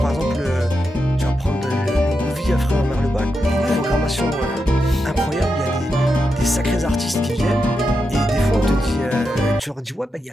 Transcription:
Already playing: D2 C3 G3 A#3 D#4 G4
0.10 A#4
0.20 D#2 C3 G3 A#3 D#4 G4 C5
0.35 D#5
0.45 F2 F3 C4 D#4 A4 D5
0.60 C5
0.70 F3 C4 D#4 A4
0.84 C4 D#4 A4 D#5
0.95 C2 F3 C4 D#4 A4
1.20 F3 C4 D#4 A4
1.44 G2 D3 F3 B3 D4 G4
1.63 B4
1.70 D3 F3 B3 D4 G4
1.84 B3 D4 G4 D5
1.95 D2 D3 F3 B3 D4 G4
2.11 B4
2.19 D3 F3 B3 D4 G4
2.36 C5
2.44 C2 C3 G3 A#3 D#4 G4
2.69 C3 G3 A#3 D#4 G4
2.83 A#3 D#4 G4
2.93 G1 C3 G3 A#3 D#4 G4
3.18 C3 G3 A#3 D#4 G4
3.34 D4 A#4
3.42 D#2 D#3 G3 A#3 D4 G4 D5
3.67 D#3 G3 A#3 D4 G4
3.81 A#3 D4 G4 D#5
3.90 A#1 D#3 G3 A#3 D4 G4
4.17 D#3 G3 A#3 D4 G4 A#4 F5
4.31 G4 E5
4.41 E2 E3 G3 C4 E4 A#4
4.57 E4 C5
4.66 C2 E3 G3 C4 E4 A#4
4.81 C4 E4 A#4
4.90 D2 E3 G3 C4 E4 A#4
5.15 E2 E3 G3 C4 E4 A#4 G5
5.32 G4 E5
5.40 F2 F3 C4 D#4 G#4 D#5
5.66 F3 C4 D#4 G#4
5.79 C4 D#4 G#4
5.89 C2 F3 C4 D#4 F4 G#4 D5
6.06 D#4 C5
6.15 F3 C4 D#4 G#4
6.30 D4 A#4
6.39 A#1 D3 F3 A#3 D4 G#4
6.64 D3 F3 A#3 D4 G#4
6.78 A#3 D4 G#4
6.89 F2 D3 F3 A#3 D4 G#4
7.14 D3 F3 A#3 D4 G#4
7.29 D4 A#4
7.38 G#1 D#3 G#3 B3 F4 G#4 D5
7.63 B1 D#3 G#3 B3 F4 G#4
7.76 B3 F4 G#4 D#5
7.88 A#1 D#3 G#3 B3 F4 G#4
8.12 G#1 D#3 G#3 B3 F4 G#4 F5
8.28 G4 D#5
8.37 G1 C#3 G3 A#3 D#4 G4
8.53 D#4 C5
8.62 C#3 G3 A#3 C#4 D#4 G4 A#4
8.76 A#3 D#4 G4
8.86 D#2 C#3 G3 A#3 D#4 G4
9.11 C#3 G3 A#3 D#4 G4
9.25 D#4 C5
9.35 G#1 D#3 G3 C4 D#4 G4 G#4 D5

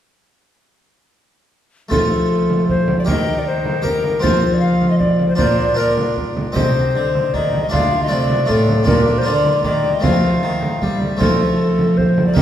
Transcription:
1.89 F3 A3 F4 A4, frame drum
2.50 frame drum
2.69 C5, frame drum
2.88 frame drum
2.99 D5
3.05 D#3 G4 A#4, frame drum
3.09 D#5
3.39 D5
3.47 C5
3.65 frame drum
3.82 G4 A#4, frame drum
4.04 frame drum
4.20 F3 C4 F4 A4 C5, frame drum
4.54 D5
4.60 F5
4.82 frame drum
4.91 D#5
4.99 D5, frame drum
5.19 frame drum
5.29 C5
5.35 A#2 D4 F4 A#4 C5, frame drum
5.74 D4 F4 A#4
5.97 frame drum
6.17 frame drum
6.37 frame drum
6.52 C3 C4 G4 C5 D#5, frame drum
6.96 D3
7.15 frame drum
7.34 D#3 D5, frame drum
7.54 frame drum
7.63 D#5
7.69 D3 A3 D4 F4 F5
7.73 frame drum
8.03 D#5
8.07 C3 A3 D4 F4
8.11 D5
8.30 frame drum
8.46 A2 A3 D4 F4 A4, frame drum
8.69 frame drum
8.83 A#2 A#3 D4 F4 A#4, frame drum
8.88 A#2
9.18 A#3 C5
9.23 D3 D4 F4 D5
9.45 frame drum
9.64 D#3 D5, frame drum
9.84 frame drum
9.94 D#5
10.00 A3 C4 F4 F5, frame drum
10.04 F3
10.43 D#3
10.63 frame drum
10.82 G3, frame drum
11.02 frame drum
11.17 F3 A3 C4 F4
11.21 F3 A4, frame drum
11.79 frame drum
11.97 C5, frame drum
12.18 frame drum
12.27 D5
12.34 D#3 A#3 D#4 G4 D#5, frame drum

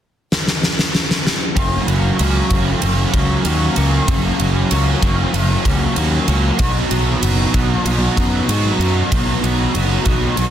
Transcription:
0.32 snare
0.47 snare
0.63 snare
0.79 snare
0.95 snare
1.11 snare
1.27 snare
1.55 F#1 F#2 C#3 F#3 A#3 C#4 F#4, kick, ride
1.87 F#1 F#3 A#3 C#4 F#4, ride
2.18 C#2 F#3 A#3 C#4 F#4, ride
2.50 F#1 F#3 A#3 C#4 F#4, kick, ride
2.81 F#1 F#2 C#3 F#3 A#3 C#4 F#4, ride
3.13 C#2 F#3 A#3 C#4 F#4, kick, ride
3.45 D#2 F#3 A#3 C#4 F#4, ride
3.76 C#2 F#3 A#3 C#4 F#4, ride
4.07 F#1 F#2 C#3 F#3 A#3 C#4 F#4, kick, ride
4.39 F#1 F#3 A#3 C#4 F#4, ride
4.70 C#2 F#3 A#3 C#4 F#4, ride
5.02 F#1 F#3 A#3 C#4 F#4, kick, ride
5.32 F#1 F#2 C#3 F#3 A#3 C#4 F#4, ride
5.64 C#2 F#3 A#3 C#4 F#4, kick, ride
5.95 D#2 F#3 A#3 C#4 F#4, ride
6.27 C#2 F#3 A#3 C#4 F#4, ride
6.58 B1 B2 F#3 B3 D#4 F#4, kick, ride
6.90 B1 B3 D#4 F#4, ride
7.21 F#1 F#3 B3 D#4 F#4, ride
7.53 B1 B3 D#4 F#4, kick, ride
7.85 B1 B2 F#3 B3 D#4 F#4, ride
8.17 F#2 B3 D#4 F#4, kick, ride
8.48 G#2 F#3 B3 D#4 F#4, ride
8.79 F#2 D#4 F#4, ride
8.83 B3
9.11 B1 B2 F#3 B3 D#4 F#4, kick, ride
9.43 B1 B3 D#4 F#4, ride
9.73 F#1 F#3 B3 D#4 F#4, ride
10.05 B1 B3 D#4 F#4, kick, ride
10.36 B1 B2 F#3 B3 D#4 F#4, ride

